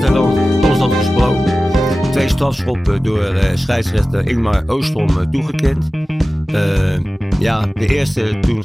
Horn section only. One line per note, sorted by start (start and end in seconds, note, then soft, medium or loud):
0.63 0.73 G#3 medium
0.63 0.73 G4 medium
0.63 0.73 C5 loud
0.90 1.01 G#3 medium
0.90 1.01 G4 medium
0.90 1.01 C5 medium
1.74 1.92 G#3 loud
1.74 1.92 G4 medium
1.74 1.92 C5 loud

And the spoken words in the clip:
er dan constant gesproken. Twee strafschoppen door scheidsrechter Ingmar Oostrom toegekend. Ja, de eerste toen